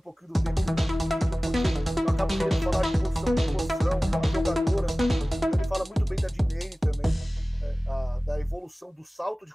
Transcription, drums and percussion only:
0.35 kick loud
0.35 closed hi-hat medium
0.46 closed hi-hat medium
0.57 kick medium
0.57 closed hi-hat medium
0.57 open hi-hat loud
0.68 closed hi-hat medium
0.77 kick loud
0.77 snare loud
0.77 closed hi-hat medium
0.89 open hi-hat medium
0.99 closed hi-hat medium
0.99 open hi-hat loud
1.11 closed hi-hat medium
1.21 kick loud
1.21 closed hi-hat medium
1.32 closed hi-hat medium
1.43 closed hi-hat medium
1.43 open hi-hat loud
1.54 snare soft
1.54 closed hi-hat medium
1.64 kick loud
1.64 snare loud
1.64 closed hi-hat medium
1.76 closed hi-hat medium
1.86 closed hi-hat medium
1.86 open hi-hat loud
1.97 closed hi-hat medium
2.08 kick loud
2.08 closed hi-hat medium
2.18 closed hi-hat soft
2.18 closed hi-hat medium
2.29 snare medium
2.29 closed hi-hat medium
2.29 open hi-hat loud
2.40 closed hi-hat medium
2.51 kick loud
2.51 snare loud
2.51 closed hi-hat medium
2.62 closed hi-hat soft
2.62 closed hi-hat medium
2.73 kick medium
2.73 closed hi-hat medium
2.73 open hi-hat loud
2.83 snare medium
2.83 closed hi-hat medium
2.94 kick loud
2.94 closed hi-hat medium
3.05 closed hi-hat medium
3.05 closed hi-hat soft
3.15 closed hi-hat medium
3.15 open hi-hat loud
3.26 closed hi-hat soft
3.26 closed hi-hat medium
3.36 kick loud
3.36 snare loud
3.36 closed hi-hat medium
3.48 closed hi-hat medium
3.59 closed hi-hat medium
3.59 open hi-hat loud
3.70 closed hi-hat medium
3.80 kick loud
3.80 closed hi-hat medium
3.91 closed hi-hat medium
4.02 kick medium
4.02 closed hi-hat medium
4.02 open hi-hat loud
4.13 closed hi-hat medium
4.23 kick loud
4.23 snare loud
4.23 closed hi-hat medium
4.34 open hi-hat medium
4.45 closed hi-hat medium
4.45 open hi-hat loud
4.56 closed hi-hat medium
4.67 kick loud
4.67 closed hi-hat medium
4.78 closed hi-hat medium
4.88 closed hi-hat medium
4.88 open hi-hat loud
4.99 snare soft
4.99 closed hi-hat medium
5.09 kick loud
5.09 snare loud
5.09 closed hi-hat medium
5.21 closed hi-hat medium
5.32 closed hi-hat medium
5.32 open hi-hat loud
5.42 closed hi-hat medium
5.53 kick loud
5.53 closed hi-hat medium
5.64 closed hi-hat medium
5.75 open hi-hat loud
5.85 closed hi-hat medium
5.96 kick loud
5.96 closed hi-hat medium
6.07 closed hi-hat medium
6.18 kick medium
6.18 open hi-hat loud
6.29 closed hi-hat medium
6.39 kick loud
6.39 closed hi-hat medium
6.50 closed hi-hat medium
6.61 open hi-hat loud
6.72 closed hi-hat medium
6.83 kick loud
6.83 closed hi-hat medium
6.93 closed hi-hat medium
7.04 kick loud
7.04 crash medium

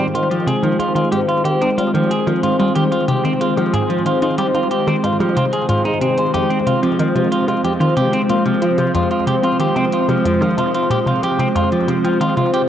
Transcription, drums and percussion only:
0.15 closed hi-hat medium
0.31 closed hi-hat medium
0.48 closed hi-hat medium
0.64 closed hi-hat soft
0.80 closed hi-hat medium
0.97 closed hi-hat medium
1.13 closed hi-hat medium
1.29 closed hi-hat soft
1.45 closed hi-hat medium
1.62 closed hi-hat medium
1.78 closed hi-hat medium
1.94 closed hi-hat soft
2.11 closed hi-hat medium
2.27 closed hi-hat medium
2.27 percussion blips medium
2.43 closed hi-hat medium
2.60 closed hi-hat soft
2.75 closed hi-hat medium
2.92 closed hi-hat medium
3.08 closed hi-hat medium
3.25 closed hi-hat soft
3.41 closed hi-hat medium
3.57 closed hi-hat medium
3.57 percussion blips medium
3.74 closed hi-hat medium
3.90 closed hi-hat soft
4.06 closed hi-hat medium
4.22 closed hi-hat soft
4.38 closed hi-hat medium
4.55 closed hi-hat soft
4.71 closed hi-hat medium
4.88 closed hi-hat medium
4.88 percussion blips medium
5.04 closed hi-hat medium
5.20 closed hi-hat soft
5.20 percussion blips medium
5.37 closed hi-hat medium
5.53 closed hi-hat medium
5.69 closed hi-hat medium
5.85 closed hi-hat soft
6.02 closed hi-hat medium
6.18 closed hi-hat medium
6.34 closed hi-hat medium
6.51 closed hi-hat soft
6.67 closed hi-hat medium
6.83 closed hi-hat soft
6.99 closed hi-hat medium
7.16 closed hi-hat soft
7.32 closed hi-hat medium
7.48 closed hi-hat medium
7.48 percussion blips medium
7.65 closed hi-hat medium
7.81 closed hi-hat soft
7.97 closed hi-hat medium
8.13 closed hi-hat medium
8.30 closed hi-hat medium
8.46 closed hi-hat soft
8.62 closed hi-hat medium
8.78 closed hi-hat medium
8.78 percussion blips medium
8.95 closed hi-hat medium
9.11 closed hi-hat soft
9.27 closed hi-hat medium
9.44 closed hi-hat soft
9.60 closed hi-hat medium
9.76 closed hi-hat soft
9.93 closed hi-hat medium
10.09 closed hi-hat soft
10.09 percussion blips medium
10.25 closed hi-hat medium
10.42 closed hi-hat soft
10.42 percussion blips soft
10.58 closed hi-hat medium
10.74 closed hi-hat medium
10.90 closed hi-hat medium
11.07 closed hi-hat soft
11.23 closed hi-hat medium
11.39 closed hi-hat medium
11.56 closed hi-hat medium
11.72 closed hi-hat soft
11.88 closed hi-hat medium
12.05 closed hi-hat soft
12.21 closed hi-hat medium
12.37 closed hi-hat soft
12.54 closed hi-hat medium

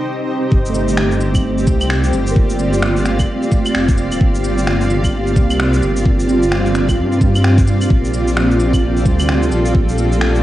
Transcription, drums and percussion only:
0.20 shaker soft
0.42 shaker soft
0.52 kick loud
0.66 shaker soft
0.75 cabasa medium
0.88 shaker medium
0.97 finger snap loud
1.11 shaker soft
1.21 cabasa medium
1.35 kick medium
1.35 cabasa soft
1.35 claves medium
1.35 shaker medium
1.58 shaker soft
1.67 kick loud
1.67 cabasa medium
1.81 claves medium
1.81 shaker medium
1.90 finger snap loud
2.04 shaker soft
2.13 cabasa medium
2.27 shaker medium
2.36 kick loud
2.50 shaker soft
2.59 cabasa medium
2.73 shaker medium
2.82 finger snap loud
2.97 shaker soft
3.05 finger snap medium
3.05 cabasa medium
3.19 kick medium
3.19 cabasa soft
3.19 claves soft
3.19 shaker medium
3.43 shaker soft
3.52 kick loud
3.52 cabasa medium
3.66 claves medium
3.66 shaker medium
3.75 finger snap loud
3.89 kick loud
3.89 shaker soft
3.98 cabasa medium
4.12 cabasa soft
4.12 claves soft
4.12 shaker medium
4.21 kick loud
4.35 shaker soft
4.44 cabasa medium
4.58 shaker medium
4.67 finger snap loud
4.81 shaker soft
4.90 cabasa medium
5.04 kick medium
5.04 cabasa soft
5.04 claves soft
5.04 shaker medium
5.27 shaker soft
5.36 kick loud
5.36 cabasa medium
5.51 claves medium
5.51 shaker medium
5.60 finger snap loud
5.74 shaker soft
5.83 cabasa medium
5.97 shaker medium
6.06 kick loud
6.20 shaker soft
6.29 cabasa medium
6.43 shaker medium
6.52 finger snap loud
6.66 shaker soft
6.75 finger snap medium
6.75 cabasa medium
6.89 kick medium
6.89 cabasa soft
6.89 claves soft
6.89 shaker medium
7.12 shaker soft
7.21 kick loud
7.21 cabasa medium
7.35 claves medium
7.35 shaker medium
7.44 finger snap loud
7.58 kick loud
7.58 shaker soft
7.68 cabasa medium
7.81 cabasa soft
7.81 claves soft
7.81 shaker medium
7.90 kick loud
8.05 shaker soft
8.14 cabasa medium
8.28 shaker medium
8.37 finger snap loud
8.51 shaker soft
8.60 cabasa medium
8.73 kick medium
8.73 cabasa soft
8.73 claves soft
8.73 shaker medium
8.97 shaker soft
9.06 kick loud
9.06 cabasa medium
9.20 claves medium
9.20 shaker medium
9.29 finger snap loud
9.43 shaker soft
9.52 cabasa medium
9.66 shaker medium
9.75 kick loud
9.89 shaker soft
9.98 cabasa medium
10.12 shaker medium
10.21 finger snap loud
10.35 shaker soft

